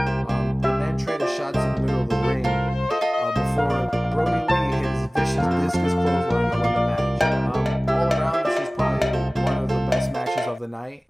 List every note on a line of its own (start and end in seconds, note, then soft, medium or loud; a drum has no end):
0.00 0.23 C2 medium
0.00 0.60 A#4 medium
0.00 0.65 G5 loud
0.07 0.20 E4 medium
0.07 0.20 G4 medium
0.07 0.20 C5 medium
0.29 1.02 C2 medium
0.29 0.50 E4 medium
0.29 0.50 G4 medium
0.29 0.50 C5 medium
0.63 0.90 E4 medium
0.63 0.90 G4 medium
0.63 1.17 G4 medium
0.63 0.90 C5 medium
0.63 1.22 E5 loud
1.07 1.15 E4 medium
1.07 1.15 G4 medium
1.07 1.15 D5 medium
1.20 1.41 E4 medium
1.20 1.53 F4 medium
1.20 1.41 G4 medium
1.20 1.40 C5 medium
1.20 1.56 D5 medium
1.54 1.72 C2 medium
1.54 1.74 E4 medium
1.54 1.74 G4 medium
1.54 2.19 A4 medium
1.54 1.75 C5 loud
1.54 2.19 D#5 medium
1.77 2.04 C2 loud
1.88 2.02 F4 medium
1.88 2.02 A4 medium
1.88 2.02 C5 medium
2.10 2.84 C2 medium
2.10 2.31 F4 medium
2.10 2.31 A4 medium
2.10 2.31 C5 loud
2.23 2.33 A4 medium
2.44 2.72 F4 medium
2.44 2.72 A4 medium
2.44 2.66 A#4 medium
2.44 2.72 C5 medium
2.68 2.90 C5 loud
2.90 2.97 F4 medium
2.90 2.97 A4 medium
2.90 2.97 C5 medium
2.90 3.11 D#5 loud
3.01 3.22 F4 medium
3.01 3.22 A4 medium
3.01 3.22 D#5 medium
3.12 3.44 D#5 loud
3.35 3.58 C2 medium
3.35 3.56 F4 medium
3.35 3.56 A4 medium
3.35 3.56 C5 loud
3.58 3.86 A#1 loud
3.58 3.66 A#4 medium
3.58 3.65 F5 loud
3.66 3.72 F5 medium
3.70 3.83 F4 medium
3.70 3.83 A#4 medium
3.70 3.83 D5 medium
3.70 3.79 F5 medium
3.81 3.87 F5 medium
3.88 3.95 F5 medium
3.93 4.38 A#1 medium
3.93 4.13 F4 medium
3.93 4.13 A#4 medium
3.93 4.13 D5 medium
3.93 4.03 F5 medium
4.04 4.10 F5 medium
4.12 4.17 F5 medium
4.18 4.25 F5 medium
4.26 4.49 F4 medium
4.26 4.49 A#4 medium
4.26 4.49 D5 medium
4.26 4.32 F5 medium
4.33 4.41 F5 medium
4.48 5.04 C2 loud
4.48 5.14 C5 medium
4.48 5.13 A5 loud
4.72 4.79 E4 medium
4.72 4.79 G4 medium
4.72 4.79 C5 medium
4.83 5.04 E4 medium
4.83 5.04 G4 medium
4.83 5.04 C5 medium
5.15 5.42 C2 loud
5.15 5.37 E4 medium
5.15 5.37 G4 medium
5.15 5.38 A#4 medium
5.15 5.37 C5 medium
5.15 5.40 G5 medium
5.38 5.67 F2 loud
5.38 5.47 A4 medium
5.38 5.45 F5 medium
5.46 5.52 F5 medium
5.51 5.64 F4 medium
5.51 5.64 A4 medium
5.51 5.65 C5 medium
5.51 5.60 F5 medium
5.61 5.67 F5 medium
5.69 5.75 F5 medium
5.73 6.19 F2 medium
5.73 5.94 F4 medium
5.73 5.94 A4 medium
5.73 5.94 C5 medium
5.73 5.83 F5 medium
5.84 6.27 A4 medium
5.84 5.90 F5 medium
5.91 5.97 F5 medium
5.98 6.04 F5 medium
6.05 6.30 F4 medium
6.05 6.30 A4 medium
6.05 6.30 C5 medium
6.05 6.12 F5 medium
6.13 6.19 F5 medium
6.20 6.27 F5 soft
6.28 6.48 A#1 loud
6.28 6.53 A#4 loud
6.28 6.35 F5 medium
6.36 6.43 F5 medium
6.44 6.50 F5 medium
6.51 6.73 A1 medium
6.51 6.59 F4 medium
6.51 6.59 A#4 medium
6.51 6.59 D5 medium
6.51 6.75 D5 medium
6.51 6.58 F5 medium
6.59 6.65 F5 medium
6.64 6.84 F4 medium
6.64 6.85 A#4 medium
6.64 6.85 D5 medium
6.64 6.73 F5 medium
6.74 6.96 A#1 medium
6.74 7.07 D5 loud
6.74 6.79 F5 medium
6.80 6.88 F5 medium
6.98 7.21 C2 medium
6.98 7.18 F4 medium
6.98 7.18 A#4 medium
6.98 7.19 D5 medium
7.21 7.48 C2 loud
7.21 7.85 A#4 medium
7.21 7.91 G5 loud
7.21 cowbell medium
7.31 7.45 E4 medium
7.31 7.45 G4 medium
7.31 7.45 C5 medium
7.54 8.28 C2 medium
7.54 7.75 E4 medium
7.54 7.75 G4 medium
7.54 7.75 A4 medium
7.66 cowbell medium
7.88 8.15 E4 medium
7.88 8.16 G4 medium
7.88 7.96 G4 medium
7.88 8.16 C5 medium
7.88 7.94 E5 medium
7.96 8.01 E5 medium
8.02 8.08 E5 medium
8.10 8.16 E5 medium
8.10 cowbell medium
8.17 8.24 E5 medium
8.25 8.32 E5 medium
8.33 8.41 E4 medium
8.33 8.41 G4 medium
8.33 8.41 C5 medium
8.33 8.41 E5 medium
8.45 8.66 E4 medium
8.45 8.78 F4 medium
8.45 8.66 G4 medium
8.45 8.66 C5 medium
8.45 8.80 D5 medium
8.57 cowbell medium
8.79 8.97 C2 medium
8.79 9.00 E4 medium
8.79 9.00 G4 medium
8.79 9.00 A4 medium
8.79 9.44 A4 medium
8.79 9.43 D#5 medium
9.01 9.29 C2 loud
9.01 cowbell loud
9.13 9.27 F4 medium
9.13 9.27 A4 medium
9.13 9.27 C5 medium
9.35 10.08 C2 medium
9.35 9.56 F4 medium
9.35 9.56 A4 medium
9.35 9.56 C5 loud
9.47 cowbell medium
9.69 9.97 F4 medium
9.69 9.97 A4 medium
9.69 9.97 C5 loud
9.92 cowbell loud
10.14 10.21 F4 medium
10.14 10.22 A4 medium
10.14 10.22 C5 medium
10.26 10.47 F4 medium
10.26 10.47 A4 medium
10.26 10.47 C5 medium
10.38 cowbell medium